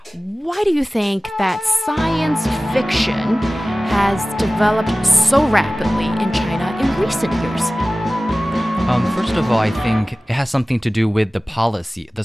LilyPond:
<<
  \new Staff \with { instrumentName = "Transistor combo organ" } { \time 4/4 \key d \major \tempo 4 = 123 r2 r8 a'8 a'4 | b'8 a'4 fis'8 e'4 e'8 fis'8 | fis'8 a'8 a'4 fis'8 a'8 a'4 | b'8 a'4 fis'8 e'4 e'8 b'8 |
a'8 b'8 cis''4 cis''4 r4 | d''8 r2. r8 | }
  \new Staff \with { instrumentName = "Overdriven electric guitar" } { \clef bass \time 4/4 \key d \major r1 | <a, e a>4 <a, e a>8 <a, e a>8 <a, e a>4 <a, e a>8 <d, a, d>8 | <d, a, d>4 <d, a, d>8 <d, a, d>8 <d, a, d>4 <d, a, d>8 <d, a, d>8 | <a, e a>4 <a, e a>8 <a, e a>8 <a, e a>4 <a, e a>8 <a, e a>8 |
<a, e a>4 <a, e a>8 <a, e a>8 <a, e a>4 <a, e a>8 <a, e a>8 | <d, a, d a fis'>8 r2. r8 | }
  \new Staff \with { instrumentName = "Picked electric bass" } { \clef bass \time 4/4 \key d \major r1 | a,,4 cis,4 cis,4 e,8 d,,8 | d,,4 a,,4 b,,4 gis,,4 | a,,4 cis,4 cis,4 e,4 |
a,,4 e,4 fis,4 a,4 | d,,8 r2. r8 | }
  \new DrumStaff \with { instrumentName = "Drums" } \drummode { \time 4/4 hh4 hh4 hh4 hh4 | <cymc bd sn>4 <cymc bd sn>4 <cymc bd sn>4 <cymc bd sn>4 | <cymc bd sn>4 <cymc bd sn>4 <cymc bd sn>4 <cymc bd sn>4 | <cymc bd sn>4 <cymc bd sn>4 <cymc bd sn>4 <cymc bd sn>4 |
<bd sn>8 sn8 <bd sn>8 sn8 <bd sn>16 sn16 sn16 sn16 <bd sn>16 sn16 sn16 sn16 | <bd rb>4 r4 r4 r4 | }
>>